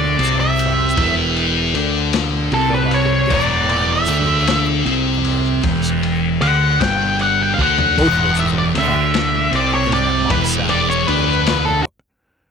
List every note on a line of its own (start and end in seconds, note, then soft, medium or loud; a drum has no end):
0.00 0.15 D2 medium
0.00 0.17 D3 medium
0.00 0.18 D4 medium
0.00 0.36 D5 medium
0.18 0.93 C2 medium
0.18 0.95 C3 medium
0.18 0.96 C4 loud
0.18 ride medium
0.40 1.13 E5 medium
0.59 ride medium
0.96 1.71 E1 medium
0.96 1.73 E2 medium
0.96 1.74 E3 loud
0.96 kick loud
0.96 ride medium
1.36 ride medium
1.74 2.48 D2 medium
1.74 2.52 D3 medium
1.74 2.52 D4 medium
1.74 ride medium
2.13 snare loud
2.13 ride loud
2.52 3.26 C2 loud
2.52 3.29 C3 medium
2.52 3.29 C4 loud
2.52 2.73 A4 medium
2.52 ride medium
2.74 2.94 B4 medium
2.91 3.32 C#5 medium
2.91 ride medium
3.30 4.04 E1 medium
3.30 4.07 E2 medium
3.30 4.07 E3 loud
3.30 kick loud
3.30 crash medium
3.34 3.92 D5 medium
3.69 ride medium
3.92 4.64 E5 loud
4.07 4.81 D2 medium
4.07 4.84 D3 medium
4.07 4.85 D4 loud
4.07 ride medium
4.47 snare loud
4.47 ride loud
4.85 5.59 C2 loud
4.85 5.62 C3 medium
4.85 5.62 C4 loud
4.85 ride medium
5.24 ride medium
5.63 6.37 E1 medium
5.63 6.40 E2 medium
5.63 6.40 E3 medium
5.63 kick loud
5.63 ride medium
6.03 ride medium
6.41 6.77 D2 medium
6.41 6.79 D3 medium
6.41 6.79 D4 loud
6.41 6.80 F#5 medium
6.41 ride medium
6.81 7.54 G1 medium
6.81 7.57 G2 loud
6.81 7.57 G3 medium
6.81 7.16 G5 medium
6.81 kick medium
6.81 snare loud
6.81 ride medium
7.19 7.40 F#5 loud
7.19 ride medium
7.43 7.52 G5 medium
7.54 7.59 F5 medium
7.58 7.94 D2 medium
7.58 7.95 D3 medium
7.58 7.96 D4 medium
7.58 kick medium
7.62 8.33 F#5 loud
7.78 floor tom medium
7.96 8.71 E1 medium
7.96 8.73 E2 medium
7.96 8.74 E3 loud
7.96 kick loud
7.96 crash medium
8.37 8.45 E5 loud
8.37 ride medium
8.58 8.63 D5 loud
8.74 9.48 D2 medium
8.74 9.51 D3 medium
8.74 9.51 D4 medium
8.74 ride medium
8.78 9.50 E5 medium
9.14 snare loud
9.14 ride loud
9.51 10.26 C2 medium
9.51 10.28 C3 medium
9.51 10.28 C4 loud
9.51 ride medium
9.56 9.72 D5 medium
9.74 9.91 C#5 medium
9.92 10.28 D5 medium
9.92 ride medium
10.30 11.03 E1 medium
10.30 11.06 E2 medium
10.30 11.07 E3 loud
10.30 10.41 B4 medium
10.30 kick loud
10.30 ride loud
10.69 10.89 D5 medium
10.69 ride medium
10.90 11.07 C#5 medium
11.07 11.81 D2 medium
11.07 11.84 D3 medium
11.07 11.84 D4 loud
11.07 11.67 B4 medium
11.07 ride medium
11.46 snare loud
11.46 ride loud
11.65 11.82 A4 medium